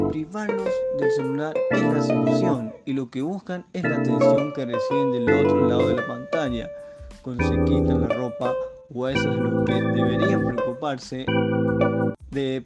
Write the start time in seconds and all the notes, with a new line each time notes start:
Already playing: G2 D3 B3 E4 F4 A4
0.49 A#4
0.66 C5
1.02 A4
1.19 A#4
1.55 C5
1.71 C3 A#3 D4 E4 A4 D5
2.10 D#5
2.27 E5
3.83 C3 A#3 D4 E4 A4
4.21 C#5
4.38 D5
4.74 C5
4.91 B4
5.27 G2 D3 B3 E4 F4 A4
5.45 B4
5.80 C5
5.98 D5
6.33 D5
7.38 E2 E3 C4 D4 G4 G#4
8.10 D5
8.45 C5
9.15 A2 E3 C4 G4 B4
9.68 A2 E3 C4 G4 D5
10.22 D5
10.58 C5
11.27 A2 E3 C4 G4 B4
11.81 D5